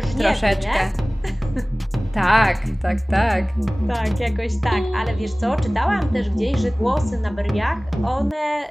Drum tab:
T2 |o----o-----o----|o-----o----o----|----o-----o----o|-----o----o-----|

T2 |o----o-----o----|o-----o----o----|